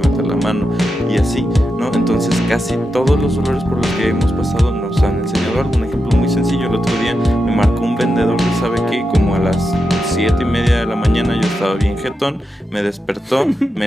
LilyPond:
<<
  \new Staff \with { instrumentName = "Ambient pad" } { \time 4/4 \key bes \dorian \tempo 4 = 79 << { <bes' aes'' des'''>1 | <aes g'' ees'''>1 | <bes' aes'' des'''>1 | <aes g'' ees'''>1 | } \\ { f''1~ | f''1 | f''1~ | f''1 | } >> }
  \new Staff \with { instrumentName = "FM electric piano" } { \time 4/4 \key bes \dorian <f bes des' aes'>2~ <f bes des' aes'>8 <f bes des' aes'>4. | <f aes ees' g'>2~ <f aes ees' g'>8 <f aes ees' g'>4. | <f bes des' aes'>2~ <f bes des' aes'>8 <f bes des' aes'>4. | <f aes ees' g'>2~ <f aes ees' g'>8 <f aes ees' g'>4. | }
  \new Staff \with { instrumentName = "Fretless electric bass" } { \clef bass \time 4/4 \key bes \dorian bes,,8 r16 bes,,16 r16 bes,8 bes,,16 bes,16 r8 bes,16 bes,,16 r16 bes,16 r16 | f,,8 r16 f,,16 r16 f,8 f,,16 r8 f,,16 r16 f,16 aes,,16 r16 c,16 | bes,,8 r16 bes,,16 r16 bes,8 bes,,16 bes,16 r8 bes,16 bes,,16 r16 bes,16 r16 | f,,8 r16 f,,16 r16 f,8 f,,16 r8. c,16 r4 | }
  \new DrumStaff \with { instrumentName = "Drums" } \drummode { \time 4/4 <hh bd>8 hh8 <hh sn>8 <hh bd>8 <hh bd>8 hh8 <hh sn>8 hh8 | <hh bd>8 hh8 <hh sn>8 <hh bd>8 <hh bd>8 <hh bd>8 <hh sn>8 <hh bd>8 | <hh bd>8 hh8 <hh sn>8 <hh bd>8 <hh bd>8 hh8 <hh sn>8 hh8 | <hh bd>8 hh16 sn16 <hh sn>8 <hh bd>8 <hh bd>8 <hh bd>16 hh16 <hh sn>8 <hh bd>8 | }
>>